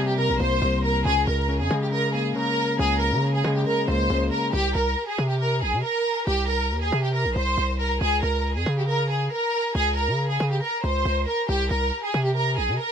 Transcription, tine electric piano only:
Already playing: C3 G3 A#3
0.18 C3
0.40 A#3
0.62 C3
1.05 C#3
1.49 C#3
1.71 G#3
1.92 C#3
2.14 A#3
2.36 C#3
2.79 C#3
3.23 C#3
3.44 G#3
3.66 C#3
3.88 A#3
4.10 C#3

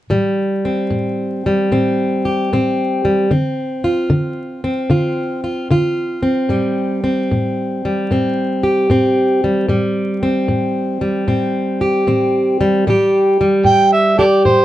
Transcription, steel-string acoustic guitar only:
0.10 A2 G3
0.65 C4
0.90 A2
1.46 G3
1.72 A2 C4
2.25 G4
2.53 A2 C4
3.05 G3
3.31 D3 C4
3.84 F4
4.10 D3
4.64 C4
4.90 D3 F4
5.44 F4
5.71 D3 F4
6.22 C4
6.49 A2 G3
7.04 C4
7.31 A2
7.85 G3
8.11 A2 C4
8.63 G4
8.90 A2 C4
9.44 G3
9.68 A2 G3
10.23 C4
10.48 A2
11.01 G3
11.28 A2 C4
11.81 G4
12.07 A2 C4
12.61 G3
12.87 A2 G3 G4
13.41 G3
13.64 A2
14.19 G4
14.45 A2

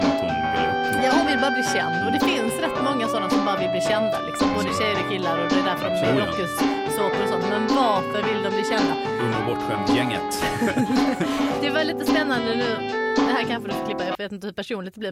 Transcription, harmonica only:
0.04 E5
0.31 G5
2.22 C5
2.76 D5
3.04 D5
3.59 E5
4.15 D5
4.41 C5
4.69 D5
5.24 D5
5.79 E5
6.18 D5
6.33 D5
6.61 G4
6.88 A4
7.43 D4 F#4 A4
7.70 C5
7.97 C#5
8.24 A4
8.52 A4
8.79 G4
9.06 A4
9.34 G#4
12.37 E4
12.51 G4
12.64 E4
12.78 G4
12.92 A4
13.19 D4 F#4 A4
14.11 C#5 D#5 F#5

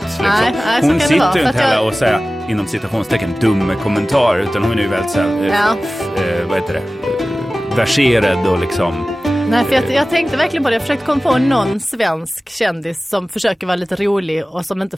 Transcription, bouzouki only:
0.01 G2 G3 B3 E4
0.19 G3 B3 E4
0.36 G2 G3 B3 E4
0.53 G2 G3 B3 E4
0.70 G2 G3 B3 E4
0.87 G3 B3 E4
1.04 A2 F#3 A3 D4
1.22 F#3 A3 D4
1.38 A2 F#3 A3 D4
1.55 A2 F#3 A3 D4
1.73 A2 F#3 A3 D4
1.90 F#3 A3 D4
2.06 G2 E3 B3 F#4
2.25 E3 B3 F#4
2.40 G2 E3 B3 F#4
2.57 G2 E3 B3 F#4
2.75 G2 E3 B3 F#4
2.91 E3 B3 F#4
3.09 G2 E3 C4 E4
3.26 E3 C4 E4
3.44 G2 E3 C4 E4
3.60 G2 E3 C4 E4
3.77 G2 E3 C4 E4
3.94 E3 C4 E4
4.11 A2 F3 C4 F4
4.29 F3 C4 F4
4.45 A2 F3 C4 F4
4.62 A2 F3 C4 F4
4.80 A2 F3 C4 F4
4.97 F3 C4 F4
5.13 G2 D3 B3 D4
5.31 D3 B3 D4
5.49 G2 D3 B3 D4
5.65 G2 D3 B3 D4
5.83 G2 D3 B3 D4
5.99 D3 B3 D4
6.17 G2 D3 B3 D4
6.34 D3 B3 D4
6.51 G2 D3 B3 D4
6.68 G2 D3 B3 D4
6.86 G2 D3 B3 D4
7.03 D3 B3 D4
7.19 G2 E3 C4 E4
7.37 E3 C4 E4
7.53 G2 E3 C4 E4
7.71 G2 E3 C4 E4
7.89 G2 E3 C4 E4
8.06 E3 C4 E4
8.22 A2 F3 C4 F4
8.41 F3 C4 F4
8.57 A2 F3 C4 F4
8.74 A2 F3 C4 F4
8.91 A2 F3 C4 F4
9.08 F3 C4 F4
9.25 G2 D3 B3 D4
9.43 D3 B3 D4
9.60 G2 D3 B3 D4
9.77 G2 D3 B3 D4
9.95 G2 D3 B3 D4
10.11 D3 B3 D4
10.29 G2 D3 B3 D4
10.47 D3 B3 D4
10.63 G2 D3 B3 D4
10.79 G2 D3 B3 D4
10.98 G2 D3 B3 D4
11.14 D3 B3 D4
11.31 G2 E3 C4 E4
11.49 E3 C4 E4
11.66 G2 E3 C4 E4

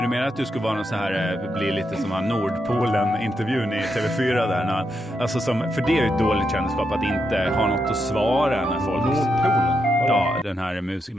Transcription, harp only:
Already playing: A2 E3 A4 B4 C#5 A5 B5 C#6
0.07 B3
0.34 C#4
0.62 B3
0.74 G5 G6
0.90 A3
1.14 E3 F#5 F#6
1.42 A3
1.54 E5 E6
1.69 B3
1.93 C#4
2.19 B3
2.31 D5 D6
2.45 A3
2.68 A2 C#5 C#6
2.97 G3
3.24 B3
3.50 C#4
3.77 B3
4.02 E3
4.29 A2
4.56 G3
4.81 B3
5.07 C#4
5.33 B3
5.59 E3
5.84 D2 B4 B5
6.12 A3
6.23 C5 C6
6.39 C4
6.66 D4
6.94 C4
7.05 G5 G6
7.20 A2
7.45 C2 F5 F6
7.73 A#3
7.85 E5 E6
8.00 C4
8.28 D4
8.53 C4
8.64 D5 D6
8.79 G2
9.04 A#2 D#5 D#6
9.32 A#3
9.43 F5 F6
9.58 C4
9.84 D4
10.10 C4
10.22 C6 C7
10.37 F3

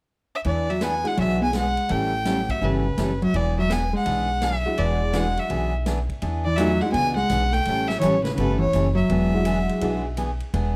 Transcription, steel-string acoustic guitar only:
0.44 E3 B3 D4 G#4
0.81 E3 B3 D4 G#4
1.17 E3 B3 D4 G#4
1.53 E3 B3 D4 G#4
1.89 E3 G3 C#4 E4 A4
2.25 E3 G3 C#4 E4 A4
2.62 E3 G3 C#4 E4 A4
2.98 E3 G3 C#4 E4 A4
3.35 E3 B3 D4 G#4
3.70 E3 B3 D4 G#4
4.06 E3 B3 D4 G#4
4.42 E3 B3 D4 G#4
4.78 E3 B3 D4 G#4
5.13 E3 B3 D4 G#4
5.50 E3 B3 D4 G#4
5.86 E3 B3 D4 G#4
6.22 E3 B3 D4 G#4
6.59 E3 B3 D4 G#4
6.94 E3 B3 D4 G#4
7.31 E3 B3 D4 G#4
7.68 E3 G3 C#4 E4 A4
8.02 E3 G3 C#4 E4 A4
8.39 E3 G3 C#4 E4 A4
8.74 E3 G3 C#4 E4 A4
9.10 E3 B3 D4 G#4
9.46 E3 B3 D4 G#4
9.82 E3 B3 D4 G#4
10.17 E3 B3 D4 G#4
10.54 E3 B3 D4 G#4

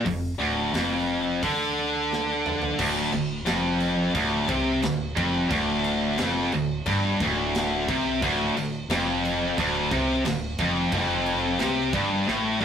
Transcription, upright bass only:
0.06 F1
0.40 D1
0.74 F1
1.43 D2
2.78 D1
3.13 D1
3.48 F1
4.15 D1
4.49 C2
4.84 D1
5.17 F1
5.51 D1
6.18 F1
6.53 D1
6.87 G1
7.20 D1
7.88 C2
8.22 D1
8.56 D1
8.89 F1
9.58 D1
9.91 C2
10.24 D1
10.59 F1
10.92 F1
11.59 C2
11.93 G1
12.27 A1
12.61 D1

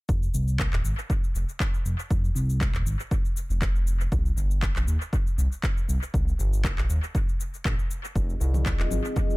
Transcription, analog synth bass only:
0.09 F1
0.34 C2
0.73 D#1
0.84 G#1
1.35 F1
1.85 F1
2.11 F1
2.35 C2
2.74 D#1
2.85 G#1
3.50 F1
4.12 C2
4.37 G1
4.76 A#1
4.87 D#2
5.38 C2
5.88 C2
6.14 C2
6.39 G1
6.78 A#1
6.89 D#2
7.65 A#1
8.16 F1
8.40 C2
8.79 D#1
8.91 G#1

